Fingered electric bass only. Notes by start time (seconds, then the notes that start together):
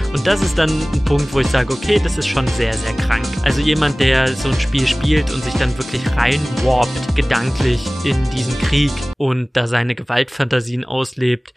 0.16 A2
0.29 F1
0.68 F1
1.06 D2
1.32 F1
1.45 D2
1.83 D#2
2.22 G2
2.35 A#1
2.73 A#1
2.98 D#2
3.12 C2
3.37 A#1
3.50 D#2
3.76 A#1
4.01 D2
4.27 G2
4.40 A1
4.78 A1
5.17 C2
5.42 A1
5.55 C2
5.94 C3
6.32 E2
6.45 C3
6.83 C3
7.09 C2
7.22 A#2
7.48 C3
7.60 G2
7.86 F2
8.11 F2
8.37 A2
8.50 F1
8.89 F1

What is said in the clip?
Und das ist dann ein Punkt, wo ich sage, okay, das ist schon sehr, sehr krank. Also jemand, der so ein Spiel spielt und sich dann wirklich reinwarpt, gedanklich in diesen Krieg, und da seine Gewaltfantasien auslebt.